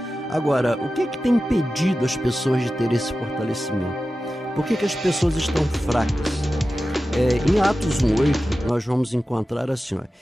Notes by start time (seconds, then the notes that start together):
Already playing: A#3 C4 D#4 G4 D5 D#5 G5
0.00 C5
4.53 reverse cymbal
5.22 G1 G3 D4 A4 A#4, kick, closed hi-hat
5.31 closed hi-hat
5.40 D2, closed hi-hat
5.48 snare
5.57 D2, snare, closed hi-hat
5.66 closed hi-hat
5.74 kick, snare, closed hi-hat
5.83 closed hi-hat
5.92 snare, closed hi-hat
6.00 A#3, snare
6.09 kick, closed hi-hat
6.18 closed hi-hat
6.26 snare, closed hi-hat
6.44 snare, closed hi-hat
6.52 snare, closed hi-hat
6.61 kick, closed hi-hat
6.70 closed hi-hat
6.78 closed hi-hat, open hi-hat
6.96 D2, snare, closed hi-hat
7.04 closed hi-hat
7.13 snare, closed hi-hat
7.30 closed hi-hat
7.39 snare
7.48 G1, kick, snare, closed hi-hat
7.56 snare
7.65 snare, closed hi-hat
7.82 snare, closed hi-hat
7.91 snare, closed hi-hat
8.00 G1, kick, closed hi-hat
8.08 closed hi-hat
8.17 D2, closed hi-hat
8.26 snare
8.34 D2, snare, closed hi-hat
8.43 closed hi-hat
8.52 kick, snare, closed hi-hat
8.60 closed hi-hat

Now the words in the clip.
Agora, o que, é que tem impedido as pessoas de ter esse fortalecimento? Por que, que as pessoas estão fracas? É, em Atos 1,8, nós vamos encontrar assim: ó,